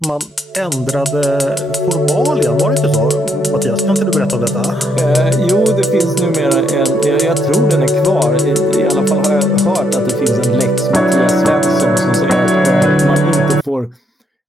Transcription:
0.04 D3 F#4 A4 C#5 E5, closed hi-hat
0.21 closed hi-hat
0.38 closed hi-hat
0.55 closed hi-hat
0.72 closed hi-hat
0.89 closed hi-hat
1.06 closed hi-hat
1.23 closed hi-hat
1.40 closed hi-hat
1.57 closed hi-hat
1.74 closed hi-hat
1.91 closed hi-hat
2.08 closed hi-hat
2.25 closed hi-hat
2.42 closed hi-hat
2.59 closed hi-hat
2.77 closed hi-hat
2.94 closed hi-hat
3.11 closed hi-hat
3.28 closed hi-hat
3.45 closed hi-hat
3.62 closed hi-hat
3.79 closed hi-hat
3.96 E4, closed hi-hat
4.13 closed hi-hat
4.30 closed hi-hat
4.47 closed hi-hat
4.64 closed hi-hat
4.81 closed hi-hat
4.98 closed hi-hat
5.15 closed hi-hat
5.32 closed hi-hat
5.49 D3 F#4 A4 C#5, closed hi-hat
5.66 closed hi-hat
5.83 closed hi-hat
6.00 closed hi-hat
6.17 closed hi-hat
6.34 closed hi-hat
6.51 closed hi-hat
6.69 closed hi-hat
6.86 closed hi-hat
7.03 closed hi-hat
7.20 closed hi-hat
7.37 closed hi-hat
7.54 closed hi-hat
7.71 closed hi-hat
7.88 closed hi-hat
8.05 closed hi-hat
8.22 B4 D5, closed hi-hat
8.39 closed hi-hat
8.56 closed hi-hat
8.73 closed hi-hat
8.90 closed hi-hat
9.07 closed hi-hat
9.24 closed hi-hat
9.41 E4, closed hi-hat
9.58 closed hi-hat
9.75 closed hi-hat
9.92 closed hi-hat
10.09 closed hi-hat
10.27 closed hi-hat
10.43 closed hi-hat
10.61 closed hi-hat
10.78 closed hi-hat
10.93 D3 F#3 D4 E4 F#4 A4 C#5, closed hi-hat
11.12 closed hi-hat
11.29 closed hi-hat
11.44 F#3 D4 E4 C#5, closed hi-hat
11.63 closed hi-hat
11.80 closed hi-hat
11.97 closed hi-hat
12.14 closed hi-hat
12.29 F#3 D4 E4 C#5, closed hi-hat
12.48 closed hi-hat
12.65 closed hi-hat
12.81 F#3 D4 E4 B4, closed hi-hat
12.99 closed hi-hat
13.16 closed hi-hat
13.33 closed hi-hat
13.50 closed hi-hat

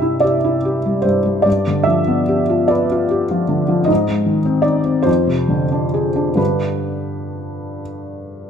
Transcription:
Already playing: C2 G2 G3 E4 G4 E5 G5
0.02 E4
0.20 G4 D5
0.44 E4
0.65 G4
0.86 G3
1.02 G2 C5
1.25 G3
1.42 G2 D5
1.67 D3
1.83 F3 E5
2.07 B3
2.29 G4
2.49 F4
2.68 B4 D5
2.92 F4
3.11 G4
3.31 F3
3.49 D3
3.68 F3
3.84 G#2 D#5
4.08 G#3
4.26 D#3
4.45 C4
4.62 D#4 D5
4.85 C4
5.03 F2 C5
5.27 C3
5.48 D3
5.72 D4
5.94 G#4
6.16 D4
6.35 G2 D3 D4 B4
6.39 G4

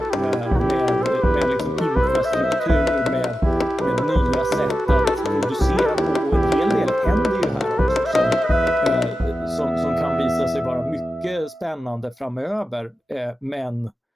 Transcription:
0.00 F#4 A4
0.05 davul high
0.09 E4 G4, davul high
0.14 G2
0.24 davul high
0.33 davul high
0.43 E4 G4, davul high
0.50 E2, davul low
0.55 D#4 F#4
0.59 E4 G4, davul high
0.70 davul high
0.80 davul high
0.88 B1, davul high
1.00 A4 C5
1.06 davul high
1.15 G4, davul high
1.23 E2 B4, davul low
1.34 davul high
1.42 davul high
1.52 davul high
1.59 D#2, davul high
1.75 F#4, davul high
1.79 A4
1.90 G4
1.95 C2 B4, davul low
2.02 A4
2.07 C5, davul high
2.15 davul high
2.20 C5
2.25 E5, davul high
2.30 B1 C5, davul high
2.34 D#5
2.42 C5 E5
2.52 davul high
2.60 B4 D#5, davul high
2.68 E2 B4 E5, davul low
2.87 davul high
2.98 davul high
3.06 B1, davul high
3.24 davul high
3.33 davul high
3.42 E2 E4 G4, davul low
3.53 davul high
3.60 davul high
3.71 davul high
3.79 B1 G4 B4, davul high
3.97 A4 B4 C5, davul high
4.03 G4
4.07 A4 C5, davul high
4.13 E2 G4 B4, davul low
4.26 davul high
4.33 davul high
4.51 C#2, davul high
4.69 F#4 A4, davul high
4.80 davul high
4.87 C2 G4 B4, davul low
4.99 davul high
5.05 F#4 A4, davul high
5.17 E4 G4, davul high
5.24 G2 E4 A4, davul high
5.42 G4 B4, davul high
5.51 F#4 A4, davul high
5.60 C2 E4 G4, davul low
5.70 davul high
5.78 G4 B4, davul high
5.86 F#4 A4, davul high
5.95 D#2 G4, davul high
5.99 E4
6.06 davul high
6.15 davul high
6.31 E2 G4, davul low
6.35 E4
6.43 davul high
6.52 davul high
6.62 davul high
6.67 B1, davul high
6.86 A4 C5, davul high
6.98 davul high
7.03 E2 G4 B4, davul low
7.17 davul high
7.25 davul high
7.35 davul high
7.41 C#2, davul high
7.60 F#4 A4, davul high
7.71 davul high
7.77 C2 G4 B4, davul low
7.88 A4 C5, davul high
7.96 davul high
8.06 C5 E5, davul high
8.13 B1 C5 D#5, davul high
8.24 C5 E5
8.32 davul high
8.42 A4 B4 D#5, davul high
8.46 E2 B4 D#5, davul low
8.53 E5
8.67 davul high
8.77 davul high
8.86 B1, davul high
8.94 davul high
9.02 davul high
9.11 davul high
9.20 E2 B3 E5, davul low

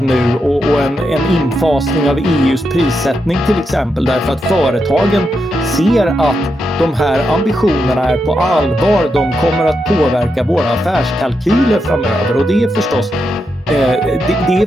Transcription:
0.08 F#1 F#3 A#3 E4 G#4
0.43 F#1
0.62 A#1 F#3 A#3 E4 G#4
0.97 A#1, muted overdriven electric guitar stroke
1.01 F#4
1.16 B1 F#3 A#3 E4 G#4
1.51 B1, muted overdriven electric guitar stroke
1.56 C#4
1.71 C#2
1.87 F#3 A#3 E4 G#4
2.07 C#2
2.25 F#1 F#3 A#3 E4 G#4
2.61 F#1 F#4
2.79 A#1 F#3 A#3 E4 G#4
3.14 A#1, muted overdriven electric guitar stroke
3.34 C#2 F#3 A#3 E4 G#4
3.69 C#2, muted overdriven electric guitar stroke
3.89 D#2
4.06 F#3 A#3 E4 G#4
4.24 D#2
4.43 F#1 F#3 A#3 E4 G#4 E5
4.64 C#5
4.78 F#1 A4
4.97 A#1 F#3 A#3 E4 F#4 G#4
5.18 A4
5.33 A#1 F#4, muted overdriven electric guitar stroke
5.52 B1 F#3 A#3 E4 G#4
5.73 C#4
5.87 B1 E4, muted overdriven electric guitar stroke
6.07 C#2 C#4
6.23 F#3 A#3 E4 G#4
6.42 C#2
6.60 F#1 F#3 A#3 E4 G#4
6.96 F#1
7.00 A4
7.15 A#1 F#3 A#3 E4 G#4
7.49 A#1, muted overdriven electric guitar stroke
7.54 F#4
7.68 C#2 F#3 A#3 E4 G#4
8.04 C#2, muted overdriven electric guitar stroke
8.09 A4
8.23 D#2
8.40 F#3 A#3 E4 G#4 E5
8.59 D#2 C#5
8.78 B1 B3 D#4 A4 C#5
9.13 B1 F#5
9.32 D#2 B3 D#4 A4 C#5
9.52 F#5
9.68 D#2, muted overdriven electric guitar stroke
9.86 E2 B3 D#4 A4 C#5
10.21 E2, muted overdriven electric guitar stroke
10.40 F#2
10.58 B3 D#4 A4 C#5
10.76 F#2
10.94 B1 B3 D#4 A4 C#5
11.29 B1
11.49 D#2 B3 D#4 F#4 A4 C#5
11.70 G#4
11.84 D#2 B4, muted overdriven electric guitar stroke
12.03 F#2 B3 D#4 G#4 A4 C#5
12.25 B4
12.38 F#2, muted overdriven electric guitar stroke
12.58 G#2
12.75 B3 D#4 A4 C#5
12.93 G#2
13.12 F#1 F#3 A#3 E4 G#4
13.47 F#1
13.66 A#1 F#3 A#3 E4 G#4 E5
13.88 F#5
14.02 A#1, muted overdriven electric guitar stroke
14.07 C#5
14.20 B1 F#3 A#3 E4 G#4
14.25 E5
14.42 F#5
14.56 B1, muted overdriven electric guitar stroke
14.60 C#5

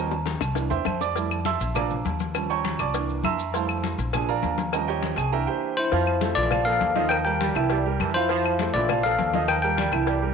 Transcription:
Already playing: D#2 F3 G3 C#4 A#4 D#5 G5 A#5
0.11 high bongo, high conga, low agogo, maracas
0.26 cowbell, low bongo, high conga, high timbale, maracas
0.41 C2, cowbell, low bongo, low agogo, claves, maracas
0.55 E3 A#3 D4, cowbell, low bongo, high conga, low timbale, low agogo, maracas
0.70 E2 C5 E5 G5 C6, low bongo, high conga, low timbale, maracas
0.85 F2, cowbell, low bongo, high conga, low agogo, claves, maracas
1.01 D5 D6, low bongo, high conga, low timbale, low agogo, maracas
1.15 G3 A3 E4, cowbell, high conga, low agogo, maracas
1.31 high conga, low agogo, claves, maracas
1.45 E5 A5 C6 E6, cowbell, high conga, maracas
1.60 A#1, cowbell, high conga, maracas
1.75 F3 A#3 D4 D5 F5 A#5 D6, cowbell, high conga, low conga, low agogo, claves, maracas
1.90 high conga, low conga, maracas
2.05 D#2, cowbell, high conga, low timbale, low agogo, maracas
2.20 cowbell, high conga, maracas
2.34 F3 G3 C#4, cowbell, high conga, low agogo, claves, maracas
2.50 C#5 G5 A#5 C#6, high conga, low agogo, maracas
2.64 cowbell, high conga, maracas
2.79 C2 D5 D6, cowbell, low agogo, claves, maracas
2.94 E3 A#3 D4, cowbell, high conga, low agogo, maracas
3.09 high conga, maracas
3.23 F2 E5 A#5 C6 E6, cowbell, high conga, low agogo, claves, maracas
3.38 low agogo, maracas
3.53 G3 A3 E4 C5 F5 A5 C6, cowbell, high conga, low agogo, maracas
3.68 high conga, low agogo, claves, maracas
3.84 cowbell, high conga, maracas
3.98 A#1, cowbell, high conga, maracas
4.13 F3 A#3 D4 G#4 G#5, cowbell, high conga, low conga, low agogo, claves, maracas
4.29 A#4 D5 F5 A#5, high conga, maracas
4.43 D#2, cowbell, high conga, low timbale, low agogo, maracas
4.58 cowbell, high conga, maracas
4.72 F3 G3 C#4 A#4 D#5 G5 A#5, cowbell, high conga, low agogo, claves, maracas
4.87 G4 C#5 D#5 G5, high conga, low agogo, maracas
5.02 cowbell, high conga, maracas
5.16 C2 G#4 G#5, cowbell, low agogo, claves, maracas
5.32 E3 A#3 D4 A#4 E5 G5 A#5
5.47 G4 C5 E5 G5
5.77 E4 C5
5.91 F2 F3 F4 F5, cowbell, high conga, low agogo
6.06 high conga, low agogo, claves
6.21 A3 A4 C5, cowbell, high conga
6.35 A#1 E3 F4 D5, cowbell, high conga
6.51 F3 F4 F5, cowbell, high conga, low conga, low agogo, claves
6.65 F3 A#3 A4 A#4 D5 F5, high conga
6.80 D#2, cowbell, high conga, low agogo
6.96 D#3 F3 D#4 D#5, cowbell, high conga
7.09 A#4 G5, cowbell, high conga, low agogo, claves
7.25 G3 G4 A#4 G5, high conga, low agogo
7.41 G3, cowbell, high conga
7.55 C2 E3 E4 E5, cowbell, low agogo, claves
7.70 G3, cowbell, high conga, low agogo
7.85 G3 G4 A#4, high conga
8.00 F2 E3, cowbell, high conga, low timbale, low agogo, claves
8.14 F3 E4 F4 C5 F5, high conga, low agogo
8.29 F3 F4 F5, cowbell, high conga, low agogo
8.44 high conga, low agogo, claves
8.59 A3 A4 C5, cowbell, high conga
8.74 A#1 E3 F4 D5, cowbell, high conga
8.88 F3 F4 F5, cowbell, high conga, low conga, low agogo, claves
9.03 F3 A#3 A4 A#4 D5 F5, high conga
9.18 D#2, cowbell, high conga, low timbale, low agogo
9.33 D#3 F3 D#4 D#5, cowbell, high conga
9.48 A#4 G5, cowbell, high conga, low agogo, claves
9.62 G3 G4 A#4 G5, high conga, low agogo
9.77 G3, cowbell, high conga
9.92 C2 E3 E4 E5, cowbell, low agogo, claves
10.07 G3, cowbell, high conga, low agogo
10.22 G3 G4 A#4, high conga

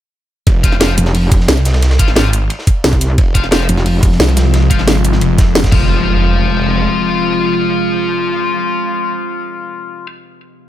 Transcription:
0.47 F1, kick, closed hi-hat, ride
0.63 F4 C5 F5, kick, closed hi-hat, ride, shaker
0.72 snare, ride
0.80 F4 C5 F5, snare, closed hi-hat, ride
0.98 F1, closed hi-hat, ride, shaker
1.06 snare
1.15 closed hi-hat, open hi-hat
1.31 kick, closed hi-hat, ride, shaker
1.40 snare
1.48 C2, snare, closed hi-hat, ride
1.57 snare, shaker
1.65 snare, closed hi-hat, ride, shaker
1.74 snare, ride
1.82 snare, closed hi-hat, ride
1.90 snare, ride
1.99 G#1 F4 C5 F5, kick, closed hi-hat, ride, shaker
2.08 snare
2.15 F4 C5 F5, snare, closed hi-hat, ride
2.33 closed hi-hat, ride, shaker
2.50 closed hi-hat, ride
2.59 snare
2.67 kick, closed hi-hat, ride, shaker
2.84 C2, snare, closed hi-hat, ride
2.92 kick, snare, shaker
3.01 snare, closed hi-hat, ride, shaker
3.18 F1 C3 F3 G#3 F4, kick, closed hi-hat, ride
3.35 F4 C5 F5, kick, closed hi-hat, ride, shaker
3.44 snare, ride
3.51 F4 C5 F5, snare, closed hi-hat, ride
3.69 F1, closed hi-hat, ride, shaker
3.77 snare
3.86 closed hi-hat, open hi-hat
4.03 kick, closed hi-hat, ride, shaker
4.12 snare
4.20 C2, snare, closed hi-hat, ride
4.28 snare, shaker
4.37 snare, closed hi-hat, ride, shaker
4.54 snare, closed hi-hat, ride
4.62 ride
4.70 G#1 F4 C5 F5, kick, closed hi-hat, ride, shaker
4.79 snare
4.88 snare, closed hi-hat, ride
5.04 closed hi-hat, ride, shaker
5.13 snare
5.21 F1, closed hi-hat, ride
5.38 kick, snare, closed hi-hat, ride, shaker
5.55 snare, closed hi-hat, ride
5.64 kick, snare, ride, shaker
5.72 F1 C3 F3 G#3 F4 C5 F5, kick, crash, impact

